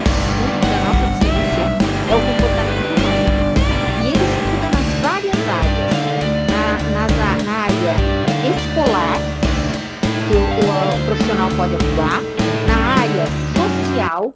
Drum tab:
CC |x-------|--------|x-------|--------|
RD |--------|--------|-xxxxxxx|xxxxxxxx|
HH |--o-o-o-|o-o-o-o-|--------|--------|
SD |o-o-o-o-|o-o-o-o-|o-o-o-o-|o-o-o-o-|
BD |o--oo---|o--oo---|o--o----|o--o----|

CC |x-------|--------|
RD |-xxxxxxx|xxxxxxxx|
HH |--------|--------|
SD |o-o-o-o-|o-o-o-o-|
BD |o--o----|o--o----|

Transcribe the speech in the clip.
de estudo da nossa ciência é o comportamento humano. E ele estuda nas várias áreas. Na, nas, na área escolar, que o, o, o profissional pode atuar, uhum. na área social,